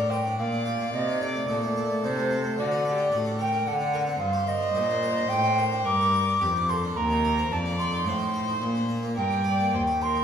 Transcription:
Already playing: A2 D4 D5
0.09 A#4 C5 G5
0.25 D4
0.39 A#2 D5 F5
0.52 D4
0.66 G4
0.80 A#3
0.93 C3 D#5
1.09 D#4
1.21 A4 D5
1.35 A3
1.49 A#2 D#4 A4
1.62 A3
1.76 A4
1.90 A3
2.04 C3 D#4 C5
2.17 A3
2.31 A4
2.44 A3
2.58 D3 F#4 D5
2.72 F#4
2.85 A4
2.89 G4
2.98 D4
3.12 A2 F#4 A4
3.25 D4
3.39 A4 A#4 G5
3.52 D4
3.66 D3 A4 F#5
3.80 D4
3.93 A4 A#4
4.07 C4
4.19 G2 C5 F5
4.33 G4
4.47 A#4 D#5
4.61 D4
4.74 A#2 G4
4.90 D4
5.03 A#4
5.16 D4
5.29 A2 G4 G5
5.44 D4
5.58 A#4
5.72 D4
5.85 G2 A#4 D6
6.01 G4
6.14 A#4
6.28 D4
6.41 F2 G4
6.56 D4
6.68 A4 A#4 C6
6.83 D4
6.96 D#2 A#4 A#5
7.10 D#4
7.25 G4
7.38 C4
7.52 F2 D5 A5
7.66 F4
7.79 A4 C6
7.92 D#4
8.06 A2 F4 C5
8.19 D#4
8.34 A4
8.48 D#4
8.61 A#2
8.75 D4
8.89 F4
9.03 A#3
9.16 G2 A#4 G5
9.30 D4
9.44 G4 D5
9.59 A#3
9.73 D#2 C5
9.87 G4
10.01 A#4 C5 C6
10.15 D#4

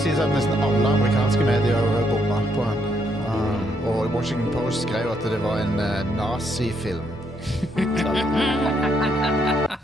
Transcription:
Already playing: G#1 G#2 C#4 G#4 C#5 F5
0.10 C#4 F4 G#4 F5
0.45 G#4
0.79 F4
1.15 G#3
1.50 C#4
1.85 G#4
2.21 F5
2.57 G#4
2.95 F4
3.31 E1 E2 E4 A4 B4 D5
3.69 B3
4.07 A4
4.45 B3 D4 A4 D5
4.82 A4
5.19 D4
5.56 B2
5.93 B3
6.30 A4
6.66 D5
7.02 A4
7.39 D4
7.75 D2 D3 A3 D4 F#4 A4 F#5 A5
8.02 A3 D4
8.30 D4 E4
8.56 D4 F#4
8.82 A4
9.09 D4 D5
9.36 A4 F#5
9.63 A5

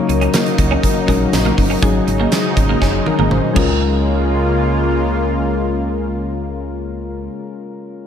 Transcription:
Already playing: C#3 F#3 A#3 C#4 D#4 A#4 C#5
0.09 C#2, muted clean electric guitar stroke, closed hi-hat
0.21 C#4, closed hi-hat
0.34 A#3, snare, closed hi-hat, tambourine
0.46 closed hi-hat
0.58 C#2, muted clean electric guitar stroke, kick, closed hi-hat
0.71 C#4
0.83 kick, closed hi-hat
1.07 A#1 F#3 G#3 C#4 D#4 A#4, kick, closed hi-hat
1.33 A#1, snare, closed hi-hat, tambourine
1.45 A#3
1.58 G1, muted clean electric guitar stroke, kick, open hi-hat
1.70 C#4
1.82 G#1 C#3 F#3 G#3 C#4 D#4 G#4, kick, closed hi-hat
2.07 G#1, muted clean electric guitar stroke, closed hi-hat
2.20 A#3
2.32 G#3, snare, closed hi-hat, tambourine
2.57 G#1, muted clean electric guitar stroke, kick, closed hi-hat
2.69 A#3
2.82 F#1 C#4, kick, snare
3.06 G#1 A#4, muted clean electric guitar stroke, high tom
3.19 G#1 A#3, high tom
3.31 G#1 C5, mid tom
3.53 C#2 C#3 G#3 A#3 C#4 F4, kick, crash
3.58 A#4

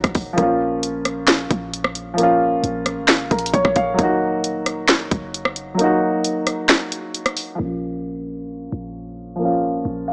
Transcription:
Already playing: F#3 A#3 D#4 F#4
0.04 D#1, kick, cross-stick, closed hi-hat
0.15 D#1, kick, open hi-hat
0.33 F3 A#3
0.38 A#1 C#4, kick, closed hi-hat
0.43 F4
0.83 closed hi-hat
1.05 cross-stick, closed hi-hat
1.28 snare, clap, closed hi-hat
1.51 A#1, kick, closed hi-hat
1.74 closed hi-hat
1.84 cross-stick
1.95 closed hi-hat
2.14 F3 A#3
2.18 C#4, closed hi-hat
2.23 F4
2.63 A#1, closed hi-hat
2.86 cross-stick, closed hi-hat
2.97 G#1
3.08 snare, clap, closed hi-hat
3.31 A#1 A#4, kick, closed hi-hat
3.39 closed hi-hat
3.46 closed hi-hat
3.54 A#1 C#5, kick, closed hi-hat
3.65 A#1, kick, cross-stick
3.76 A#1 F5, kick, closed hi-hat
3.94 F#3 A#3
3.99 D#1 D#4, kick, closed hi-hat
4.03 F#4
4.44 closed hi-hat
4.66 cross-stick, closed hi-hat
4.89 snare, clap, closed hi-hat
5.11 F#1, kick, closed hi-hat
5.34 closed hi-hat
5.45 cross-stick
5.56 closed hi-hat
5.74 F#3 A#3
5.79 D#4, closed hi-hat
5.84 F#4
6.24 closed hi-hat
6.47 cross-stick, closed hi-hat
6.69 snare, clap, closed hi-hat
6.92 closed hi-hat
7.14 closed hi-hat
7.26 cross-stick, closed hi-hat
7.37 open hi-hat
7.55 F3 A#3
7.60 A#1 C#4
7.64 F4
8.72 A#1
9.36 F3 A#3
9.42 C#4 F4
9.85 A#1
10.08 F5

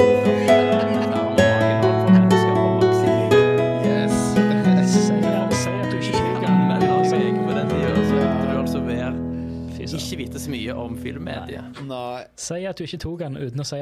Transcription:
Already playing: G#2 E4
0.00 B3 B4
0.25 G#3
0.48 B3 E5
0.72 A3
0.94 B3
1.15 E4
1.38 A2 C#5
1.61 E4
1.82 F#4
2.07 F#3
2.31 F#4 A4
2.55 E4
2.81 F#4
3.06 E4
3.31 B2 G#4
3.58 E4
3.84 G#3
4.10 B3
4.36 G#3 B4
4.64 F#3
4.93 G#3
5.23 E4
5.51 B2 B4
5.83 D#4
6.13 A3 A4
6.47 F#3
6.81 A3 F#4
7.15 G#3
7.51 A3
7.70 E2
7.83 B2
7.88 D#4
7.95 G#3
8.09 B3
8.21 E4

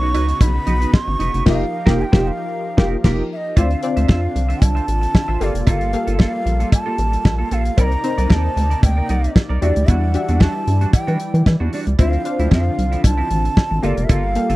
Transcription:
Already playing: B1 C#3 B3 D#4 F#4 C#5 C#6
0.02 D#4 F#4 C#5
0.14 C#2 D#4 F#4 B4, closed hi-hat, cowbell
0.28 muted clean electric guitar stroke, closed hi-hat
0.41 B1 B5, kick, closed hi-hat, cowbell
0.54 muted clean electric guitar stroke
0.67 B1 D#4 F#4 B4, closed hi-hat
0.81 D#4 F#4 B4, closed hi-hat
0.94 C#6, kick, snare, cowbell
1.07 G#1, muted clean electric guitar stroke
1.19 F1 D#4 F#4 B4, closed hi-hat
1.34 F#1 D#4 F#4 B4, closed hi-hat
1.46 F1 F3 A#3 D#4 F4 G4 A#4 D#5 F5, kick, snare, crash
1.86 F1 A#3 D#4 F4 G4 A#4, kick, snare
2.01 G5 G#5
2.12 F1 A#3 D#4 F4 G4 C5, kick, snare
2.28 F5
2.77 F1 A#3 D#4 F4 G4 A#4, kick, snare
3.04 F1 A#3 D#4 F4 G4 A#4, kick, snare, crash
3.33 D#5 E5
3.56 D2 D3 C4 D4 E4 F4 C5 D5 E5 F5, kick, closed hi-hat, cowbell
3.71 closed hi-hat
3.83 C4 D4 F4 D5, muted clean electric guitar stroke, closed hi-hat
3.96 D2 F4 C5 E5, closed hi-hat
4.08 F2 F4 C5 E5 F5, kick, snare, cowbell
4.23 muted clean electric guitar stroke
4.35 C2, muted clean electric guitar stroke, closed hi-hat
4.49 F4 C5 E5, closed hi-hat
4.61 C2 A5, muted clean electric guitar stroke, kick, closed hi-hat, cowbell
4.75 F4 C5 E5, closed hi-hat
4.87 A1, muted clean electric guitar stroke, closed hi-hat
5.01 muted clean electric guitar stroke, closed hi-hat
5.14 muted clean electric guitar stroke, kick, snare, cowbell
5.28 A1 F4 C5 E5
5.40 G1 G3 A#3 F4 G4 A4 D5 F5, closed hi-hat
5.54 F1, muted clean electric guitar stroke, closed hi-hat
5.67 G1 A#3 F4 A4 F5, kick, closed hi-hat, cowbell
5.81 closed hi-hat
5.93 A#3 G4 A4 F5, muted clean electric guitar stroke, closed hi-hat
6.07 G1 A#3 F4 A4, closed hi-hat
6.19 A#3 F4 A4 F5, kick, snare, cowbell
6.34 muted clean electric guitar stroke
6.46 A#1, muted clean electric guitar stroke, closed hi-hat
6.60 A#3 F4 A4, closed hi-hat
6.72 A5, kick, closed hi-hat, cowbell
6.86 A#3 F4 A4
6.98 A1, muted clean electric guitar stroke, closed hi-hat
7.12 muted clean electric guitar stroke, closed hi-hat
7.25 A#1, muted clean electric guitar stroke, kick, snare, cowbell
7.38 A#3 F4 A4
7.51 A#1 A#3 F4 A4 F5, closed hi-hat
7.65 muted clean electric guitar stroke, closed hi-hat
7.77 C2 C3 A#3 C4 D#4 A#4 D5 B5, kick, closed hi-hat, cowbell
7.83 A#5
7.92 closed hi-hat
8.04 C4 D#4 A#4 C5, muted clean electric guitar stroke, closed hi-hat
8.18 C2 D#4 A#4 D5, closed hi-hat
8.30 D#2 D#4 A#4 D5 A5, kick, snare, cowbell
8.44 muted clean electric guitar stroke
8.57 D2, muted clean electric guitar stroke, closed hi-hat
8.70 D#4 A#4 D5, closed hi-hat
8.83 D2 G5, muted clean electric guitar stroke, kick, closed hi-hat, cowbell
8.97 D#4 A#4 D5
9.09 C2 D#4 A#4 D5, closed hi-hat
9.23 muted clean electric guitar stroke, closed hi-hat
9.36 muted clean electric guitar stroke, kick, snare, cowbell
9.49 C2 D#4 A#4 D5
9.61 E2 E3 G3 D4 E4 F#4 G4 D5 E5, closed hi-hat
9.76 D2, muted clean electric guitar stroke, closed hi-hat
9.88 E2 G3 D4 F#4 F#5, kick, closed hi-hat, cowbell
10.14 D4 F#4 G4 E5, muted clean electric guitar stroke, closed hi-hat
10.28 E2 G3 D4 F#4, closed hi-hat
10.40 G3 D4 F#4 A5, kick, snare, cowbell
10.55 muted clean electric guitar stroke
10.67 G2, muted clean electric guitar stroke, closed hi-hat
10.81 G3 D4 F#4, closed hi-hat
10.93 G5, muted clean electric guitar stroke, kick, closed hi-hat, cowbell
11.07 E3 G3 D4 F#4, closed hi-hat
11.20 muted clean electric guitar stroke, closed hi-hat
11.34 E3, muted clean electric guitar stroke, closed hi-hat
11.46 E3, muted clean electric guitar stroke, kick, snare, cowbell
11.60 E2 G3 D4 F#4
11.73 G3 D4 F#4 D5, open hi-hat
11.87 C#2, muted clean electric guitar stroke, closed hi-hat
11.98 D2 D3 F3 C4 D4 E4 F4 C5 E5 F5, kick, closed hi-hat, cowbell
12.13 closed hi-hat
12.25 D4 F4 C5 F5, muted clean electric guitar stroke, closed hi-hat
12.39 D2 F3 C4 E4, closed hi-hat
12.51 F2 F3 C4 E4 F5, kick, snare, cowbell
12.65 muted clean electric guitar stroke
12.78 C2, muted clean electric guitar stroke, closed hi-hat
12.92 F3 C4 E4, closed hi-hat
13.04 C2 A5, kick, closed hi-hat, cowbell
13.18 F3 C4 E4
13.30 A1, muted clean electric guitar stroke, closed hi-hat
13.44 muted clean electric guitar stroke, closed hi-hat
13.57 muted clean electric guitar stroke, kick, snare, cowbell
13.71 A1, muted clean electric guitar stroke
13.82 G1 G3 A#3 F4 G4 A4 D5 F5, closed hi-hat
13.97 F1, muted clean electric guitar stroke, closed hi-hat
14.04 E5
14.09 G1 A#3 F4 A4 F5, kick, closed hi-hat, cowbell
14.35 A#3 G4 A4 F5, muted clean electric guitar stroke, closed hi-hat
14.50 G1 A#3 F4 A4, closed hi-hat

